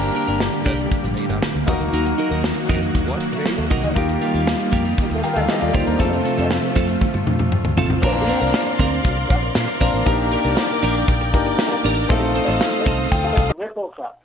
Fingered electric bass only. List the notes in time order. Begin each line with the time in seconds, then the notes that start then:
0.28 G1
0.66 C2
1.04 A#1
1.30 G1
1.55 D2
1.68 D#2
1.80 D2
1.93 D#2
2.31 D#2
2.70 F2
2.95 D#2
3.58 D#2
3.71 C2
3.84 D2
3.96 D#2
4.34 D#2
4.73 F2
5.11 D#2
5.36 D2
5.62 D#2
5.75 D2
5.87 D#2
6.00 F2
6.38 F2
6.76 F2
7.14 G2
7.27 F2
7.40 F2
7.65 D2
7.78 A1
8.03 A#1
8.42 C2
8.80 D2
9.05 C2
9.30 A#1
9.56 A#2
9.81 A#1
9.94 A1
10.07 A#1
10.45 C2
10.83 A#1
11.08 A#1
11.34 G1
11.85 A1
12.10 A#1
12.48 A1
12.86 C2
13.12 D2
13.38 C2